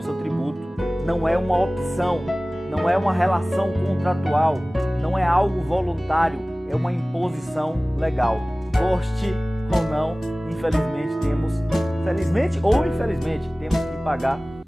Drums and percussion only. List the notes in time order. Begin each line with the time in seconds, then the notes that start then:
8.74 kick, closed hi-hat
9.24 closed hi-hat
9.73 kick, snare, closed hi-hat
10.22 closed hi-hat
10.72 kick, closed hi-hat
11.22 closed hi-hat
11.72 snare, closed hi-hat
12.22 closed hi-hat
12.72 kick, closed hi-hat
13.22 closed hi-hat
13.71 kick, snare, closed hi-hat
14.20 closed hi-hat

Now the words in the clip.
seu tributo. Não é uma opção, não é uma relação contratual, não é algo voluntário, é uma imposição legal. Goste ou não, infelizmente temos, felizmente ou infelizmente, temos que pagar